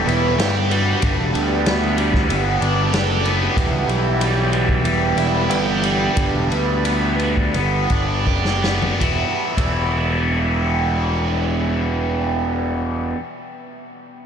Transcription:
0.00 1.02 E3 medium
0.00 0.70 G3 medium
0.00 0.38 G4 medium
0.06 0.39 E1 medium
0.06 0.35 E3 soft
0.06 0.35 G3 soft
0.06 0.35 B3 soft
0.06 1.02 E4 medium
0.06 0.51 B4 medium
0.06 ride medium
0.39 0.94 G1 medium
0.39 2.92 G4 medium
0.39 snare medium
0.39 ride medium
0.55 0.70 G4 medium
0.70 1.34 G3 medium
0.70 1.03 F#4 medium
0.70 ride medium
1.02 1.17 G1 medium
1.02 2.61 G2 medium
1.02 1.17 G4 medium
1.02 kick medium
1.02 ride medium
1.19 1.33 E1 medium
1.19 1.52 A4 medium
1.34 2.31 D2 medium
1.34 2.25 D3 soft
1.34 1.97 G3 medium
1.34 2.26 G3 soft
1.34 2.26 B3 medium
1.34 ride medium
1.48 1.66 G4 medium
1.66 2.29 B3 medium
1.66 1.83 F#4 medium
1.66 snare medium
1.66 ride medium
1.82 1.98 E4 medium
1.97 3.88 G3 medium
1.97 2.15 D4 medium
1.97 ride soft
2.14 2.44 E4 medium
2.14 kick medium
2.14 snare soft
2.29 2.57 G1 medium
2.29 3.24 B3 medium
2.29 ride medium
2.61 2.93 G1 medium
2.61 2.90 D3 soft
2.61 2.90 G3 soft
2.61 2.91 B3 soft
2.61 3.57 D4 medium
2.61 ride soft
2.93 3.48 F#1 medium
2.93 5.49 G4 medium
2.93 3.09 B4 medium
2.93 snare medium
2.93 ride medium
3.06 3.37 A4 medium
3.24 4.20 B3 medium
3.24 ride soft
3.40 3.70 G4 medium
3.54 3.71 E1 medium
3.54 5.17 E2 medium
3.54 6.12 E3 soft
3.54 6.12 G3 soft
3.54 6.13 B3 medium
3.54 kick medium
3.54 ride medium
3.72 3.86 C#2 medium
3.72 3.87 F#4 medium
3.87 4.86 B1 medium
3.87 4.51 E3 medium
3.87 4.49 G4 medium
3.87 ride soft
4.21 4.84 G3 medium
4.21 ride medium
4.52 6.16 E3 medium
4.52 ride soft
4.69 kick medium
4.84 5.12 E1 medium
4.84 5.83 G3 medium
4.84 ride medium
5.16 5.49 E1 medium
5.16 6.16 E4 medium
5.16 ride soft
5.48 6.07 G1 medium
5.48 8.26 G4 medium
5.48 5.65 B4 medium
5.48 ride medium
5.65 5.99 G4 medium
5.83 6.50 G3 medium
5.83 ride medium
6.00 6.35 G4 medium
6.16 6.32 G1 medium
6.16 7.90 G2 medium
6.16 7.15 D3 soft
6.16 7.15 G3 soft
6.16 7.16 B3 soft
6.16 kick medium
6.16 ride medium
6.33 6.48 E1 medium
6.33 6.50 A4 medium
6.50 7.56 D2 medium
6.50 7.20 G3 medium
6.50 7.16 B4 medium
6.50 ride soft
6.85 7.54 B3 medium
6.85 ride medium
7.20 9.00 G3 medium
7.20 ride soft
7.37 kick medium
7.54 7.85 G1 medium
7.54 8.61 B3 medium
7.54 ride medium
7.90 8.27 G1 medium
7.90 9.00 D4 medium
7.90 kick medium
7.90 ride soft
8.26 8.90 F#1 medium
8.26 9.00 G4 medium
8.26 kick soft
8.45 snare soft
8.62 9.00 B3 medium
8.62 snare medium
8.82 floor tom medium
8.99 9.22 E1 medium
8.99 9.55 E2 medium
8.99 9.56 B2 medium
8.99 9.57 E3 medium
8.99 9.57 G3 medium
8.99 9.58 B3 medium
8.99 kick medium
8.99 ride medium
9.03 9.59 E4 medium
9.55 13.13 E1 medium
9.55 13.14 E2 medium
9.55 13.16 B2 medium
9.55 13.16 E3 medium
9.55 13.17 G3 medium
9.55 13.18 B3 medium
9.55 kick medium
9.55 ride medium
9.59 13.19 E4 medium

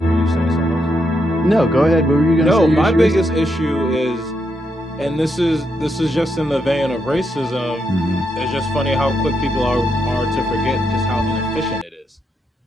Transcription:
0.00 3.94 E2 medium
0.00 3.97 A3 medium
0.00 3.98 E4 medium
3.98 7.88 B1 medium
3.98 11.81 A3 medium
3.98 11.81 E4 medium
3.98 11.81 A5 medium
7.93 11.81 G1 medium

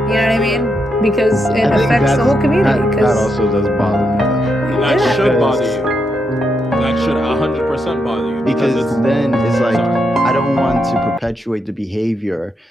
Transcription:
0.00 1.69 C#2 medium
0.00 0.27 G#4 soft
0.00 0.10 C5 medium
0.00 1.45 F5 medium
0.10 0.55 C5 medium
0.36 0.81 G#4 medium
0.64 1.08 C5 soft
0.91 1.35 G#4 medium
1.18 1.62 C5 soft
1.32 1.98 G#2 soft
1.45 1.89 F5 medium
1.71 4.14 C#2 medium
1.71 2.16 C5 medium
1.99 2.43 G#4 medium
2.24 2.70 G#2 soft
2.54 2.98 C5 medium
2.82 3.26 G#4 medium
3.09 3.53 C5 soft
3.38 3.82 G#4 medium
3.65 4.09 C5 soft
3.79 4.20 G#2 medium
3.94 4.20 F5 medium
4.20 6.68 C2 medium
4.20 4.63 D#5 medium
4.47 4.90 C5 medium
4.62 5.27 D#4 soft
4.75 5.18 G#4 soft
5.02 5.46 C5 medium
5.30 5.74 G#4 soft
5.57 6.02 C5 soft
5.84 6.54 D#4 soft
5.84 6.31 G#4 soft
5.84 6.67 D#6 soft
5.84 6.69 G#6 soft
5.91 6.71 C7 soft
6.14 6.60 C5 soft
6.28 6.72 C3 soft
6.41 6.71 D#5 soft
6.72 9.31 D#2 medium
6.72 7.19 C#5 medium
7.01 7.48 A#4 soft
7.16 7.86 D#4 soft
7.29 7.77 G4 soft
7.58 8.06 A#4 soft
7.87 8.35 G4 soft
8.16 8.64 A#4 soft
8.46 9.17 D#4 soft
8.46 8.93 G4 soft
8.75 9.22 A#4 soft
8.91 9.32 A#2 soft
9.04 9.32 C#5 soft
9.33 11.18 A#2 medium
9.33 9.67 C#5 medium
9.53 9.88 C5 medium
9.74 10.42 F3 medium
9.74 10.09 F5 medium
9.95 10.29 C#5 medium
10.16 10.83 C#4 medium
10.16 10.50 C6 medium
10.36 10.70 C#5 medium
10.57 11.18 F3 medium
10.57 10.91 F5 medium
10.76 10.98 G5 soft
10.96 11.18 F5 medium

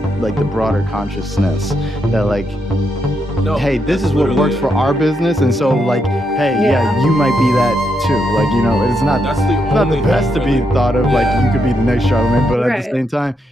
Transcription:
0.00 5.34 G1 medium
0.00 0.21 G2 medium
0.00 12.54 G3 medium
0.00 12.54 D4 medium
0.00 12.54 G4 medium
0.00 12.54 A#4 medium
0.00 7.00 G5 medium
0.37 0.47 D3 medium
0.70 0.88 G2 medium
1.37 1.63 G2 medium
1.70 1.88 D3 medium
2.03 2.30 A#2 medium
2.70 2.88 G2 medium
3.04 3.14 D3 medium
3.37 3.54 G2 medium
4.04 4.30 G2 medium
4.37 4.55 G3 medium
4.70 4.88 G2 medium
5.37 12.54 G1 medium
5.37 5.55 G2 medium
5.70 5.81 D3 medium
5.70 6.01 F5 medium
6.04 6.21 G2 medium
6.04 6.72 G5 loud
6.70 6.97 G2 medium
6.70 7.05 A#5 loud
6.98 12.54 F5 medium
7.04 7.21 D3 medium
7.04 8.06 C6 loud
7.38 7.63 A#2 medium
8.04 8.21 G2 medium
8.04 8.72 A#5 loud
8.37 8.48 D3 medium
8.71 8.88 G2 medium
8.71 9.37 A5 medium
9.37 9.63 G2 medium
9.37 9.74 G5 medium
9.71 9.88 D3 medium
10.04 10.30 A#2 medium
10.04 10.50 F5 medium
10.70 10.88 G2 medium
11.04 11.14 D3 medium
11.04 11.66 G5 loud
11.37 11.55 G2 medium
12.04 12.30 G2 medium
12.04 12.54 A#5 loud
12.37 12.54 D3 medium

